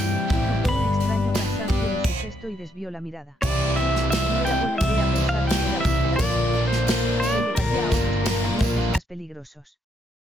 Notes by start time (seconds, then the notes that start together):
Already playing: G2 E3 G3 C4 E4 G4
0.00 G4 G5
0.28 A1 E4 G4, kick, open hi-hat
0.33 C4 E4
0.64 G1 G2 D3 G3 B3 D4 G4 B4 D5, kick, open hi-hat
0.69 B5
1.00 G3 B3 D4 G4, open hi-hat
1.35 G3 B3 D4 G4, snare, open hi-hat, tambourine
1.68 G1 G3 B3 D4 G4, kick, open hi-hat
2.04 kick, crash
3.42 C2 C3 E3 G3 C4 E4 G4 C5 D5 E5, kick, crash, tambourine
3.76 E3 G3 C4 E4 G4 E5
3.81 C4
3.96 snare
4.10 C3 E3 G3 C4 E4 E5, snare, tambourine, crash
4.15 E4 G4
4.28 G3 C4 E4
4.45 E3 G3 C4 E4 G4 G5, tambourine
4.50 C4
4.64 muted overdriven electric guitar stroke
4.78 C2 C3 E5, kick, crash
4.82 G3 C4 E4 G4
4.97 G3 C4 E4
5.15 E3 G3 C4 E4 G4, tambourine
5.29 F5
5.47 C3 E3 G3 C4 G5, snare, tambourine, crash
5.52 G3 C4 E4 G4
5.67 G3 C4 E4, tambourine
5.81 G4 E5
5.85 C2 E3 G3 C4 E4, kick, tambourine
6.03 G3 C4 E4
6.16 A#1 A#2 D3 F3 A#3 F4 A#4 D5, kick, crash
6.20 A#2 D3 A#3 D4 F4 A#4, tambourine
6.53 D3 F3 A#3 D4 A#4
6.57 F4
6.68 C5
6.73 snare
6.87 A#2 D3 F3 A#3 D4 F4 A#4, snare, tambourine, crash
7.05 A#3 D4 F4
7.20 D3 A#3 D4 A#4 D5, tambourine
7.24 F3 A#3 D4 F4
7.39 muted overdriven electric guitar stroke
7.55 A#2 D3 F3 A#3 D4 A#4, kick, crash
7.74 A#3 D4 F4
7.90 G1 D3 A#3 D4 F4 A#4, kick, snare, tambourine
7.94 F3
8.24 A#2 D3 F3 A#3 D4 F4, snare, tambourine, crash
8.29 D4 A#4
8.42 A#3 D4 F4, tambourine
8.59 A#1 D3 F3 A#3 D4 F4 A#4 D5, kick, tambourine
8.77 A#3 D4 F4
8.93 C3 E3 G3 E4, crash